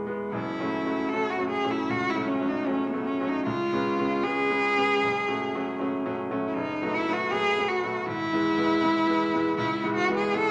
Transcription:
Already playing: grand piano E2 G#3 B3
0.07 grand piano G#3 B3
0.32 grand piano F#1 F#2, cello E4
0.60 grand piano F#3 A3 C#4
0.86 grand piano F#3 A3 C#4
1.09 grand piano F#3 A3, cello A4
1.14 grand piano C#4
1.30 cello F#4
1.38 grand piano F#3 A3 C#4
1.50 cello G#4
1.64 grand piano F#3 A3 C#4
1.71 cello E4
1.89 grand piano C#2, cello F#4
2.10 cello E4
2.15 grand piano F#3 A3 C#4
2.28 cello C#4
2.41 grand piano F#3 A3 C#4
2.49 cello D#4
2.66 grand piano F#3 A3 C#4, cello C#4
2.87 cello B3
2.93 grand piano F#3 A3 C#4
3.07 cello C#4
3.20 grand piano F#3 A3 C#4
3.29 cello D#4
3.46 grand piano C#2, cello F4
3.73 grand piano G#3 B3 C#4
3.99 grand piano G#3 B3 C#4
4.24 grand piano G#3 B3 C#4, cello G#4
4.50 grand piano G#3 B3 C#4
4.77 grand piano G#3 B3 C#4
5.03 grand piano F#1
5.28 grand piano F#3 A3 C#4
5.55 grand piano F#3 A3 C#4
5.79 grand piano F#3 A3 C#4
6.06 grand piano F#3 A3 C#4
6.31 grand piano F#3 A3 C#4
6.47 cello E4
6.53 grand piano F#1, cello D#4
6.82 grand piano F#3 A3 B3
6.94 cello E4
7.08 grand piano F#3 A3 B3
7.13 cello F#4
7.31 grand piano F#3 A3 B3, cello G#4
7.58 grand piano F#3 A3 B3
7.68 cello F#4
7.84 grand piano F#3 A3 B3
8.07 grand piano G#1, cello E4
8.33 grand piano E3 G#3 B3
8.57 grand piano E3 G#3 B3
8.82 grand piano E3 G#3 B3
9.07 grand piano E3 G#3 B3
9.34 grand piano E3 G#3 B3
9.57 grand piano C#2, cello E4
9.84 grand piano E3 G#3 B3
9.95 cello F#4
10.09 grand piano E3 G#3 B3
10.17 cello G#4
10.34 grand piano E3 G#3 B3, cello A4

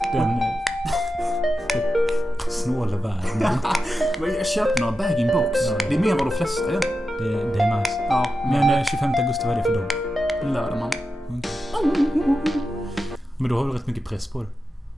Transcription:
Already playing: grand piano G3 A#3 D#4 F4, soft synth lead G5
0.04 finger snap
0.41 soft synth lead G5
0.67 finger snap
0.93 soft synth lead F5
1.18 grand piano F3 A#3 D4 F4
1.44 soft synth lead D#5
1.57 grand piano F3 A#3 D4 G4
1.70 soft synth lead D5, finger snap
1.83 grand piano F3 A#3 D4 G4
1.95 soft synth lead A#4
2.09 finger snap
2.46 grand piano F3 A#3 D4 F4
3.23 grand piano G3 A#3 D4 F4
3.62 grand piano G3 A#3 D4 F4
3.75 finger snap
3.88 grand piano G3 A#3 D4 F4
4.01 soft synth lead D#5
4.14 finger snap
4.26 soft synth lead D5
4.65 soft synth lead C5
4.77 finger snap
5.03 soft synth lead D5
5.28 grand piano G3 A3 C4 F4, soft synth lead D5
5.54 soft synth lead C5
5.68 grand piano G3 A3 C4 F4
5.80 finger snap
5.93 grand piano G3 A3 C4 F4
6.05 soft synth lead A4
6.19 finger snap
6.31 soft synth lead C5
6.45 soft synth lead A4
6.57 grand piano G3 A3 C4 F4, soft synth lead A#4
6.82 soft synth lead C5, finger snap
7.08 soft synth lead A#4
7.34 grand piano G3 A#3 D#4 F4
7.60 soft synth lead F5
7.73 grand piano G3 A#3 D#4 F4
7.85 finger snap
7.99 grand piano G3 A#3 D#4 F4
8.11 soft synth lead G5
8.25 finger snap
8.62 soft synth lead G5
8.87 finger snap
9.14 soft synth lead F5
9.39 grand piano F3 A#3 D4 F4
9.65 soft synth lead A#4
9.78 grand piano F3 A#3 D4 F4
9.90 soft synth lead A#4, finger snap
10.04 grand piano F3 A#3 D4 F4
10.16 soft synth lead D#5
10.30 finger snap
10.41 grand piano A3 C4 D#4 F4
10.67 grand piano A3 C4 D#4 F4
10.92 finger snap
11.43 string machine G2 G3 F4 A#4, grand piano A#3 D4 F4 G4, snare, crash
11.83 grand piano A#3 D4 F4 G4
11.95 snare
12.20 grand piano A#3 D4 F4 G4
12.46 snare
12.97 snare
13.11 grand piano A#3 D4 F4 G4

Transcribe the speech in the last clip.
Den... eh, typ... Snåle världen. Men jag köper några bag-in-box. Ja, ja. Det är mer vad de flesta gör. Det, det är nice. Ja, Men eh, 25 augusti, vad är det för dag? Lördagsmannen. Okej. Men då har du rätt mycket press på dig.